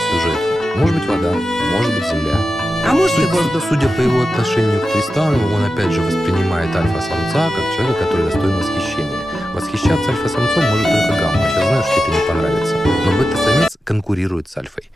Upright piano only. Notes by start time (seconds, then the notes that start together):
Already playing: A2
0.09 E4
0.33 C#4
0.59 A3
0.83 G2
1.09 D3
1.33 B3
1.60 D4
1.84 B3
2.11 D4
2.35 A2
2.60 E3
2.84 A2
3.10 E3
3.33 C#4
3.59 A2
3.82 A2
4.08 E3
4.32 F#3
4.58 E4
4.82 C#4
5.08 F#3
5.32 E2
5.58 B2
5.82 E3
6.09 B3
6.33 G3
6.59 E3
6.82 A2
7.10 E3
7.33 G3
7.60 E4
7.84 C#4
8.11 G3
8.34 D2
8.61 A2
8.84 D3
9.10 A3
9.33 F#3
9.59 D3
9.83 D1 D2
10.83 E3 F#3 D4
11.34 C#2
12.33 E3 A3 C#4
12.85 D1 D2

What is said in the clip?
сюжету. Может быть, вода, может быть, земля. А может и Суть- воздух? су- Судя по его отношению к Тристану, он опять же воспринимает альфа-самца как человека, который достоин восхищения. Восхищаться альфа-самцом может только гамма. Я сейчас знаю, что тебе это не понравится. Но бета-самец конкурирует с альфой.